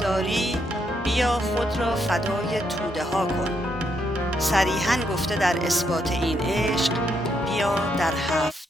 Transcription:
Already playing: G#1 D#4 D#5
0.01 F#2 F#3, high conga, high timbale
0.19 G#4 G#5, high conga
0.36 high conga, high timbale
0.53 D#2 C4 C5, high conga, high timbale
0.70 G#2 G#3 G#4 G#5, high conga, high timbale
0.87 D#2 A#2 A#3 C4 C5, high conga
1.05 C#2, high conga, high timbale, low timbale
1.22 G#3 G#4
1.39 G#2 G#3 G#4, high conga, high timbale
1.57 C4 C5, high conga, high timbale
1.74 A#2 A#3, high conga
1.91 G#1 C#4 C#5, high conga
2.08 G#2 G#3, high conga, high timbale
2.25 G#2 G#3 G#4, high conga, high timbale
2.42 D2 D#3 D#4, high conga
2.59 F3 D4 F4 D5, high timbale
2.77 G#2 G#3, high conga, high timbale
2.94 F3 F4 G#4 G#5, high conga
3.12 high conga, high timbale
3.29 G1 B3 B4, high conga, high timbale
3.46 G4 G5, high conga, high timbale
3.64 B3 B4, high conga
3.81 C2, high conga, high timbale
3.98 G3 G4
4.15 F3 G3 F4 G4, high conga, high timbale
4.32 D#3 A#3 D#4 A#4, high conga, high timbale
4.50 high conga
4.67 G2 C4 C5, high conga
4.84 G2 G3, high conga, high timbale
5.01 D#3 G3 D#4 G4, high conga, high timbale
5.19 F2, high conga
5.36 C4 C5, high conga, high timbale
5.53 F3 F4, high conga, high timbale
5.65 high timbale
5.71 F4 F5, high conga
5.76 high timbale
5.88 high conga
6.04 C2 A3 A4, high conga
6.22 F4 F5, low conga, low timbale
6.33 low timbale
6.39 C2 A3 A4, low conga
6.45 low timbale
6.56 A#1 A2 A3, low conga, low timbale
6.68 low timbale
6.73 F3 F4, low conga
6.79 low timbale
6.91 A#2 F3 A#3 F4, high bongo, high conga, high timbale
7.08 G#3 G#4, high bongo, high conga, high timbale
7.25 C#3 C#4, high bongo, high conga
7.42 F2 A#3 A#4, high bongo, high conga
7.60 C#3 C#4, high bongo, high conga, high timbale
7.76 F3 F4, high bongo, high conga, high timbale
7.93 D#2, high bongo, low bongo, high conga
8.11 C#4 C#5, high timbale
8.29 D#3 D#4, high bongo, high conga, high timbale
8.46 F#4 F#5, high bongo, high conga

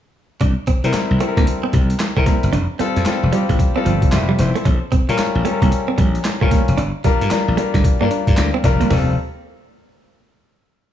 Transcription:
0.41 C2 D4, kick, closed hi-hat
0.67 C4, muted slap bass stroke, kick, closed hi-hat
0.84 C3 G3 C4 E4 A#4, muted clean electric guitar stroke, closed hi-hat
0.93 muted slap bass stroke, muted clean electric guitar stroke, snare, clap, closed hi-hat
1.11 C2
1.20 G3 A3 C4 E4 A4, closed hi-hat
1.28 A#4
1.37 D2 A#3, kick, closed hi-hat
1.47 muted clean electric guitar stroke, closed hi-hat
1.63 C4
1.73 C2 G3, kick, closed hi-hat
1.90 closed hi-hat
1.99 muted clean electric guitar stroke, snare, clap, closed hi-hat
2.17 C3 G3 A3 C4 E4 A#4, kick
2.26 A#3, kick, snare, closed hi-hat
2.43 G1, closed hi-hat
2.53 F1 D4, closed hi-hat
2.79 G3 C4 F4 A4, muted slap bass stroke, closed hi-hat
2.96 F2, muted clean electric guitar stroke, closed hi-hat
3.05 G3 C4 F4 A4, muted clean electric guitar stroke, muted slap bass stroke, snare, clap, closed hi-hat
3.23 F1
3.33 G3 C4 F4 G4, closed hi-hat
3.49 A1 A3, kick, closed hi-hat
3.59 muted clean electric guitar stroke, kick, closed hi-hat
3.76 G3 C4 F4 A4
3.85 G1 F3, closed hi-hat
4.02 kick, closed hi-hat
4.12 F1 G4 E5, snare, clap, closed hi-hat
4.29 G3
4.39 F1 E4 C5, muted clean electric guitar stroke, snare, closed hi-hat
4.56 A3 C4 A4, closed hi-hat
4.65 A#1 C#4, kick, closed hi-hat
4.92 C4, muted slap bass stroke, kick, closed hi-hat
5.09 A#2 G3 C#4 F4 A#4, muted clean electric guitar stroke, closed hi-hat
5.18 muted clean electric guitar stroke, muted slap bass stroke, snare, clap, closed hi-hat
5.35 A#1
5.45 G3 A3 C#4 F4 A4, closed hi-hat
5.52 A#4
5.62 C2 A#3, kick, closed hi-hat
5.71 muted clean electric guitar stroke, closed hi-hat
5.88 C4
5.98 A#1 G3, kick, closed hi-hat
6.15 closed hi-hat
6.24 muted clean electric guitar stroke, snare, clap, closed hi-hat
6.41 A#2 G3 A3 C#4 F4 A#4, kick
6.51 A#3, kick, snare, closed hi-hat
6.68 F1, closed hi-hat
6.78 G1 D4, closed hi-hat
7.04 G3 D4 F4 A#4, muted slap bass stroke, kick, closed hi-hat
7.21 G2, muted clean electric guitar stroke, closed hi-hat
7.31 G3 D4 F4 A#4, muted clean electric guitar stroke, muted slap bass stroke, snare, clap, closed hi-hat
7.48 A#1
7.57 G3 A3 D4 F4 A#4, closed hi-hat
7.74 D2 G3, kick, snare, closed hi-hat
7.84 muted clean electric guitar stroke, kick, closed hi-hat
8.01 G2 G3 A#3 D4 F4 A#4
8.11 D4, closed hi-hat
8.27 G2, kick, closed hi-hat
8.37 D2, snare, clap, closed hi-hat
8.54 C4
8.64 F1 G3 D4 F4 A#4, muted clean electric guitar stroke, kick, snare, closed hi-hat
8.81 G1 A#3, closed hi-hat
8.90 F1 G3 A3 C4 F4 A4, snare, floor tom, open hi-hat

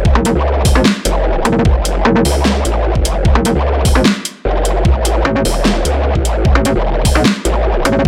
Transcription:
Already playing: F#1
0.05 kick
0.15 F#1
0.25 closed hi-hat
0.35 C#2
0.65 kick, open hi-hat
0.75 G#1
0.85 snare
1.05 F#1, closed hi-hat
1.45 F#1, closed hi-hat
1.65 F#1, kick
1.85 closed hi-hat
2.05 F#1
2.25 C#2, open hi-hat
2.45 snare
2.65 A1, closed hi-hat
2.95 F#1, kick
3.05 closed hi-hat
3.25 kick
3.35 F#1
3.45 closed hi-hat
3.55 C#2
3.85 kick, open hi-hat
3.95 G#1
4.05 snare
4.25 closed hi-hat
4.45 F#1
4.65 closed hi-hat
4.85 A1, kick
5.05 closed hi-hat
5.25 A1
5.45 E1, open hi-hat
5.65 snare
5.85 C#2, closed hi-hat
6.15 A1, kick
6.25 closed hi-hat
6.45 kick
6.55 A1
6.65 closed hi-hat
6.75 E1
7.05 kick, open hi-hat
7.15 B1
7.25 snare
7.45 A1, closed hi-hat
7.85 A1, closed hi-hat

